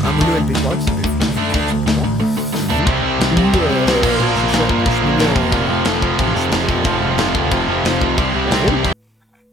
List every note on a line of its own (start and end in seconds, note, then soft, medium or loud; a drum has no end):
0.04 0.20 C#2 medium
0.04 0.19 G2 medium
0.04 0.19 D3 loud
0.04 0.20 G3 loud
0.20 0.53 D2 loud
0.20 0.35 D3 medium
0.20 0.35 A3 medium
0.20 0.37 D4 loud
0.20 kick loud
0.20 open hi-hat soft
0.36 0.52 D3 medium
0.36 0.52 A3 medium
0.53 0.70 D2 medium
0.53 0.69 D3 medium
0.53 0.69 A3 medium
0.53 snare loud
0.53 open hi-hat medium
0.71 0.87 D2 medium
0.71 0.86 D3 medium
0.71 0.86 A3 medium
0.87 1.03 F#2 medium
0.87 1.02 D3 medium
0.87 1.02 A3 medium
0.87 kick loud
0.87 open hi-hat medium
1.04 1.19 D2 medium
1.04 1.19 D3 medium
1.04 1.19 A3 medium
1.04 kick medium
1.20 1.35 C2 loud
1.20 1.35 D3 medium
1.20 1.36 A3 medium
1.20 snare loud
1.20 open hi-hat medium
1.36 1.52 F#2 medium
1.36 1.52 D3 medium
1.36 1.53 A3 loud
1.36 1.53 D4 loud
1.53 1.69 D2 loud
1.53 1.69 D3 medium
1.53 1.70 A3 loud
1.53 1.70 D4 medium
1.53 kick loud
1.53 open hi-hat medium
1.69 1.86 D2 medium
1.69 1.85 D3 medium
1.69 1.85 A3 medium
1.86 2.03 D2 medium
1.86 2.02 D3 medium
1.86 2.02 A3 medium
1.86 snare loud
1.86 open hi-hat medium
2.03 2.19 A1 medium
2.03 2.18 D3 medium
2.03 2.19 A3 medium
2.20 2.35 D3 medium
2.20 2.35 A3 medium
2.37 2.52 D3 medium
2.37 2.52 A3 medium
2.53 2.69 D3 medium
2.53 2.69 A3 medium
2.53 snare medium
2.70 2.86 D3 loud
2.70 2.86 A3 medium
2.70 2.86 D4 loud
2.70 floor tom medium
2.87 3.01 C2 medium
2.87 3.03 C3 medium
2.87 3.03 G3 medium
2.87 3.02 C4 medium
2.87 4.03 E4 loud
2.87 kick loud
2.87 crash medium
3.02 3.17 C2 medium
3.02 3.19 C3 medium
3.02 3.19 G3 medium
3.02 3.20 C4 loud
3.20 3.34 C2 medium
3.20 3.36 C3 medium
3.20 3.35 G3 loud
3.20 3.35 C4 loud
3.20 snare loud
3.20 crash medium
3.36 3.51 C2 medium
3.36 3.52 C3 medium
3.36 3.53 G3 medium
3.36 3.53 C4 loud
3.36 kick medium
3.53 3.68 E2 medium
3.53 3.70 C3 loud
3.53 3.69 G3 loud
3.53 3.68 C4 loud
3.53 kick loud
3.53 crash medium
3.69 3.83 C3 medium
3.69 3.85 C3 medium
3.69 3.86 G3 medium
3.69 3.87 C4 loud
3.85 4.00 C2 loud
3.85 4.02 C3 medium
3.85 4.02 G3 medium
3.85 4.03 C4 medium
3.85 snare loud
3.85 crash medium
4.03 4.17 A#1 medium
4.03 4.20 A#2 loud
4.03 4.20 F3 loud
4.03 4.19 A#3 loud
4.03 5.36 D4 loud
4.03 5.55 F4 loud
4.03 kick loud
4.03 crash loud
4.20 4.34 A#1 loud
4.20 4.35 A#2 medium
4.20 4.36 F3 loud
4.20 4.36 A#3 loud
4.20 crash medium
4.36 4.50 A#1 medium
4.36 4.53 A#2 medium
4.36 4.53 F3 loud
4.36 4.51 A#3 medium
4.53 4.67 A#1 medium
4.53 4.67 A#2 medium
4.53 4.69 F3 medium
4.53 4.69 A#3 loud
4.53 snare loud
4.53 crash medium
4.68 4.84 G2 medium
4.68 4.85 A#2 loud
4.68 4.86 F3 loud
4.68 4.84 A#3 medium
4.68 kick medium
4.85 5.00 A#1 medium
4.85 5.00 A#2 medium
4.85 5.02 F3 loud
4.85 5.02 A#3 loud
4.85 kick loud
4.85 crash medium
5.01 5.17 A#1 medium
5.01 5.19 A#2 medium
5.01 5.19 F3 loud
5.01 5.18 A#3 loud
5.19 5.33 A#1 loud
5.19 5.34 A#2 medium
5.19 5.35 F3 medium
5.19 5.35 A#3 loud
5.19 snare loud
5.19 crash medium
5.35 5.50 E1 medium
5.35 5.51 A#2 loud
5.35 5.53 F3 medium
5.35 5.52 A#3 loud
5.35 kick medium
5.52 5.66 F1 loud
5.52 5.70 F2 loud
5.52 5.68 C3 loud
5.52 5.68 F3 loud
5.52 6.85 A3 medium
5.52 6.87 C4 loud
5.52 6.85 F4 loud
5.52 kick loud
5.52 crash medium
5.69 5.83 F1 medium
5.69 5.85 F2 medium
5.69 5.85 C3 loud
5.69 5.86 F3 loud
5.85 6.00 F1 medium
5.85 6.04 F2 loud
5.85 6.02 C3 loud
5.85 6.03 F3 loud
5.85 snare loud
5.85 crash medium
6.02 6.16 F1 medium
6.02 6.18 F2 medium
6.02 6.18 C3 loud
6.02 6.19 F3 loud
6.02 kick medium
6.19 6.33 A1 medium
6.19 6.36 F2 loud
6.19 6.35 C3 loud
6.19 6.35 F3 loud
6.19 kick loud
6.19 crash medium
6.34 6.49 F2 medium
6.34 6.51 F2 medium
6.34 6.52 C3 medium
6.34 6.52 F3 loud
6.52 6.66 F1 loud
6.52 6.69 F2 medium
6.52 6.69 C3 medium
6.52 6.67 F3 loud
6.52 snare loud
6.52 crash medium
6.69 6.83 F2 medium
6.69 6.84 F2 medium
6.69 6.85 C3 medium
6.69 6.86 F3 loud
6.69 kick medium
6.84 6.99 F1 loud
6.84 7.03 F2 medium
6.84 7.02 C3 loud
6.84 7.01 F3 loud
6.84 8.18 A3 loud
6.84 8.18 C4 loud
6.84 8.18 F4 medium
6.84 kick loud
6.84 crash medium
7.00 7.15 F1 medium
7.00 7.17 F2 medium
7.00 7.18 C3 medium
7.00 7.19 F3 medium
7.17 7.31 F1 medium
7.17 7.35 F2 medium
7.17 7.34 C3 loud
7.17 7.33 F3 loud
7.17 snare loud
7.17 crash medium
7.35 7.49 D2 medium
7.35 7.51 F2 medium
7.35 7.51 C3 medium
7.35 7.52 F3 loud
7.35 kick medium
7.51 7.66 F1 medium
7.51 7.69 F2 loud
7.51 7.68 C3 loud
7.51 7.67 F3 loud
7.51 kick loud
7.51 crash medium
7.68 7.82 F1 medium
7.68 7.84 F2 medium
7.68 7.85 C3 medium
7.68 7.85 F3 loud
7.84 7.98 F1 loud
7.84 8.02 F2 medium
7.84 8.01 C3 medium
7.84 8.00 F3 medium
7.84 snare loud
7.84 crash medium
8.02 8.16 C2 medium
8.02 8.18 F2 medium
8.02 8.16 C3 medium
8.02 8.17 F3 loud
8.02 kick medium
8.17 8.32 C2 loud
8.17 8.34 C3 loud
8.17 8.33 G3 loud
8.17 8.32 C4 loud
8.17 8.93 E4 loud
8.17 kick loud
8.17 crash medium
8.34 8.49 C2 medium
8.34 8.49 C3 medium
8.34 8.50 G3 medium
8.34 8.51 C4 loud
8.51 8.65 C2 medium
8.51 8.68 C3 medium
8.51 8.67 G3 loud
8.51 8.66 C4 loud
8.51 snare loud
8.51 crash medium
8.67 8.82 C2 medium
8.67 8.82 C3 medium
8.67 8.83 G3 medium
8.67 8.83 C4 loud
8.67 kick medium
8.83 8.93 E2 medium
8.83 8.93 C3 loud
8.83 8.93 G3 loud
8.83 8.93 C4 loud
8.83 kick loud
8.83 crash medium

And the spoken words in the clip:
un mono MP3 qui s'appelle Futil Futur tout simplement. Mhm. où euh, je, je me mets en je me mets en en rôle